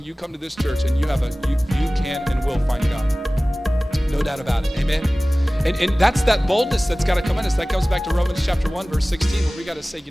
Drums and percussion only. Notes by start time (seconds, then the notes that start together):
0.60 kick, low conga, shaker
0.76 shaker
0.88 shaker
1.03 cross-stick, shaker
1.15 kick, low conga, shaker
1.31 shaker
1.43 cross-stick, high conga, shaker
1.59 shaker
1.71 kick, low conga, shaker
1.86 shaker
1.99 high conga
2.14 shaker
2.27 kick, cross-stick, high conga, shaker
2.42 shaker
2.55 high conga, low conga
2.70 shaker
2.82 kick, low conga, shaker
2.98 shaker
3.10 shaker
3.25 cross-stick, shaker
3.37 kick, low conga, shaker
3.54 shaker
3.65 cross-stick, high conga, shaker
3.81 cross-stick, shaker
3.93 kick, low conga, shaker
4.08 shaker
4.21 cross-stick, high conga
4.36 shaker
4.49 kick, high conga, shaker
4.64 shaker
4.77 high conga, low conga
4.92 shaker
5.04 kick, low conga, shaker
5.20 shaker
5.32 shaker
5.47 cross-stick, shaker
5.59 kick, low conga, shaker
5.76 shaker
5.88 cross-stick, high conga, shaker
6.03 shaker
6.16 kick, low conga, shaker
6.31 shaker
6.44 high conga
6.59 shaker
6.71 kick, cross-stick, high conga, shaker
6.86 shaker
6.99 high conga, low conga
7.14 shaker
7.27 kick, low conga, shaker
7.43 high conga, shaker
7.70 cross-stick, shaker
7.82 kick, low conga, shaker
7.98 shaker
8.10 cross-stick, high conga, shaker
8.26 cross-stick, shaker
8.38 kick, low conga, shaker
8.53 kick, shaker
8.65 cross-stick, high conga, shaker
8.81 shaker
8.93 kick, high conga, shaker
9.09 shaker
9.21 kick, crash, high conga